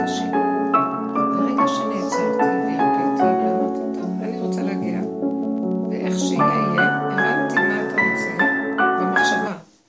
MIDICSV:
0, 0, Header, 1, 2, 480
1, 0, Start_track
1, 0, Key_signature, 3, "minor"
1, 0, Tempo, 817439
1, 1887, Time_signature, 4, 2, 24, 8
1, 1888, Tempo, 797872
1, 5654, End_track
2, 0, Start_track
2, 0, Title_t, "Grand piano"
2, 0, Program_c, 0, 0
2, 0, Note_on_c, 0, 42, 47
2, 0, Note_on_c, 0, 69, 58
2, 0, Note_on_c, 0, 78, 60
2, 0, Note_on_c, 0, 81, 79
2, 84, Note_on_c, 0, 57, 39
2, 85, Control_c, 0, 64, 127
2, 187, Note_off_c, 0, 78, 0
2, 188, Note_off_c, 0, 69, 0
2, 195, Note_on_c, 0, 80, 83
2, 200, Note_off_c, 0, 81, 0
2, 203, Note_on_c, 0, 68, 62
2, 207, Note_on_c, 0, 61, 44
2, 281, Note_off_c, 0, 57, 0
2, 332, Note_on_c, 0, 57, 39
2, 403, Note_off_c, 0, 61, 0
2, 432, Note_off_c, 0, 68, 0
2, 432, Note_on_c, 0, 88, 82
2, 437, Note_on_c, 0, 85, 64
2, 438, Note_on_c, 0, 76, 62
2, 445, Note_off_c, 0, 80, 0
2, 446, Note_on_c, 0, 49, 44
2, 526, Note_off_c, 0, 57, 0
2, 568, Note_on_c, 0, 57, 44
2, 643, Note_off_c, 0, 49, 0
2, 670, Note_off_c, 0, 76, 0
2, 670, Note_off_c, 0, 85, 0
2, 678, Note_on_c, 0, 86, 73
2, 682, Note_on_c, 0, 74, 53
2, 685, Note_off_c, 0, 88, 0
2, 687, Note_on_c, 0, 49, 45
2, 764, Note_off_c, 0, 57, 0
2, 813, Note_on_c, 0, 61, 46
2, 884, Note_off_c, 0, 49, 0
2, 911, Note_off_c, 0, 42, 0
2, 912, Note_off_c, 0, 74, 0
2, 927, Note_off_c, 0, 86, 0
2, 930, Note_on_c, 0, 85, 83
2, 933, Note_on_c, 0, 73, 60
2, 935, Note_on_c, 0, 81, 59
2, 941, Note_on_c, 0, 49, 42
2, 1007, Note_off_c, 0, 61, 0
2, 1062, Note_on_c, 0, 57, 43
2, 1130, Note_off_c, 0, 49, 0
2, 1187, Note_on_c, 0, 61, 42
2, 1231, Note_off_c, 0, 73, 0
2, 1232, Note_off_c, 0, 81, 0
2, 1245, Note_on_c, 0, 83, 81
2, 1250, Note_off_c, 0, 57, 0
2, 1252, Note_off_c, 0, 85, 0
2, 1255, Note_on_c, 0, 71, 58
2, 1294, Note_on_c, 0, 57, 44
2, 1372, Note_off_c, 0, 61, 0
2, 1402, Note_off_c, 0, 71, 0
2, 1405, Note_on_c, 0, 81, 80
2, 1409, Note_off_c, 0, 83, 0
2, 1411, Note_on_c, 0, 69, 58
2, 1413, Note_on_c, 0, 78, 62
2, 1416, Note_on_c, 0, 49, 43
2, 1485, Note_off_c, 0, 57, 0
2, 1537, Note_on_c, 0, 57, 42
2, 1605, Note_off_c, 0, 49, 0
2, 1633, Note_off_c, 0, 69, 0
2, 1634, Note_off_c, 0, 78, 0
2, 1638, Note_on_c, 0, 80, 85
2, 1647, Note_off_c, 0, 81, 0
2, 1647, Note_on_c, 0, 68, 61
2, 1650, Note_on_c, 0, 49, 45
2, 1724, Note_off_c, 0, 57, 0
2, 1773, Note_on_c, 0, 61, 43
2, 1839, Note_off_c, 0, 49, 0
2, 1868, Note_off_c, 0, 68, 0
2, 1876, Note_on_c, 0, 78, 80
2, 1880, Note_off_c, 0, 80, 0
2, 1883, Note_on_c, 0, 66, 61
2, 1884, Note_on_c, 0, 73, 61
2, 1888, Note_off_c, 0, 61, 0
2, 1889, Note_on_c, 0, 45, 54
2, 1895, Control_c, 0, 64, 0
2, 1977, Control_c, 0, 64, 127
2, 2010, Note_on_c, 0, 57, 45
2, 2117, Note_on_c, 0, 61, 42
2, 2200, Note_off_c, 0, 57, 0
2, 2242, Note_on_c, 0, 57, 46
2, 2313, Note_off_c, 0, 61, 0
2, 2364, Note_on_c, 0, 54, 37
2, 2436, Note_off_c, 0, 57, 0
2, 2486, Note_on_c, 0, 57, 45
2, 2558, Note_off_c, 0, 54, 0
2, 2609, Note_on_c, 0, 54, 41
2, 2680, Note_off_c, 0, 57, 0
2, 2725, Note_on_c, 0, 61, 38
2, 2801, Note_off_c, 0, 54, 0
2, 2826, Note_off_c, 0, 45, 0
2, 2848, Note_on_c, 0, 45, 42
2, 2921, Note_off_c, 0, 61, 0
2, 2971, Note_on_c, 0, 57, 43
2, 3095, Note_on_c, 0, 61, 47
2, 3165, Note_off_c, 0, 57, 0
2, 3215, Note_on_c, 0, 57, 46
2, 3287, Note_off_c, 0, 61, 0
2, 3339, Note_on_c, 0, 54, 45
2, 3407, Note_off_c, 0, 57, 0
2, 3461, Note_on_c, 0, 57, 43
2, 3529, Note_off_c, 0, 54, 0
2, 3577, Note_on_c, 0, 54, 50
2, 3649, Note_off_c, 0, 57, 0
2, 3691, Note_on_c, 0, 61, 44
2, 3767, Note_off_c, 0, 54, 0
2, 3778, Note_on_c, 0, 38, 58
2, 3788, Note_off_c, 0, 66, 0
2, 3788, Note_off_c, 0, 73, 0
2, 3789, Note_off_c, 0, 45, 0
2, 3798, Note_on_c, 0, 86, 85
2, 3805, Note_on_c, 0, 74, 66
2, 3807, Note_on_c, 0, 81, 69
2, 3808, Note_off_c, 0, 78, 0
2, 3812, Note_off_c, 0, 61, 0
2, 3825, Control_c, 0, 64, 0
2, 3915, Control_c, 0, 64, 127
2, 3926, Note_on_c, 0, 57, 44
2, 4031, Note_on_c, 0, 90, 96
2, 4032, Note_off_c, 0, 74, 0
2, 4032, Note_off_c, 0, 81, 0
2, 4038, Note_on_c, 0, 78, 67
2, 4045, Note_off_c, 0, 86, 0
2, 4045, Note_on_c, 0, 61, 47
2, 4121, Note_off_c, 0, 57, 0
2, 4174, Note_on_c, 0, 69, 50
2, 4239, Note_off_c, 0, 61, 0
2, 4266, Note_off_c, 0, 78, 0
2, 4274, Note_on_c, 0, 92, 81
2, 4280, Note_off_c, 0, 90, 0
2, 4283, Note_on_c, 0, 80, 61
2, 4284, Note_on_c, 0, 66, 45
2, 4363, Note_off_c, 0, 69, 0
2, 4400, Note_on_c, 0, 61, 48
2, 4477, Note_off_c, 0, 66, 0
2, 4505, Note_on_c, 0, 93, 90
2, 4507, Note_off_c, 0, 80, 0
2, 4509, Note_on_c, 0, 81, 67
2, 4517, Note_on_c, 0, 66, 44
2, 4519, Note_off_c, 0, 92, 0
2, 4594, Note_off_c, 0, 61, 0
2, 4642, Note_on_c, 0, 69, 46
2, 4712, Note_off_c, 0, 66, 0
2, 4722, Note_off_c, 0, 38, 0
2, 4738, Note_off_c, 0, 81, 0
2, 4753, Note_off_c, 0, 93, 0
2, 4753, Note_on_c, 0, 95, 89
2, 4760, Note_on_c, 0, 83, 70
2, 4766, Note_on_c, 0, 45, 40
2, 4834, Note_off_c, 0, 69, 0
2, 4895, Note_on_c, 0, 57, 44
2, 4956, Note_off_c, 0, 45, 0
2, 4984, Note_off_c, 0, 83, 0
2, 4997, Note_off_c, 0, 95, 0
2, 5004, Note_on_c, 0, 93, 87
2, 5012, Note_on_c, 0, 81, 73
2, 5014, Note_on_c, 0, 61, 41
2, 5080, Note_off_c, 0, 57, 0
2, 5141, Note_on_c, 0, 69, 49
2, 5199, Note_off_c, 0, 61, 0
2, 5230, Note_off_c, 0, 81, 0
2, 5238, Note_on_c, 0, 90, 77
2, 5242, Note_off_c, 0, 93, 0
2, 5244, Note_on_c, 0, 86, 67
2, 5247, Note_on_c, 0, 78, 67
2, 5252, Note_on_c, 0, 66, 48
2, 5323, Note_off_c, 0, 69, 0
2, 5371, Note_on_c, 0, 61, 43
2, 5439, Note_off_c, 0, 66, 0
2, 5465, Note_on_c, 0, 92, 93
2, 5467, Note_off_c, 0, 86, 0
2, 5468, Note_off_c, 0, 78, 0
2, 5475, Note_on_c, 0, 80, 75
2, 5479, Note_on_c, 0, 66, 50
2, 5480, Note_off_c, 0, 90, 0
2, 5560, Note_off_c, 0, 61, 0
2, 5607, Note_on_c, 0, 69, 45
2, 5654, Note_off_c, 0, 66, 0
2, 5654, Note_off_c, 0, 69, 0
2, 5654, Note_off_c, 0, 80, 0
2, 5654, Note_off_c, 0, 92, 0
2, 5654, End_track
0, 0, End_of_file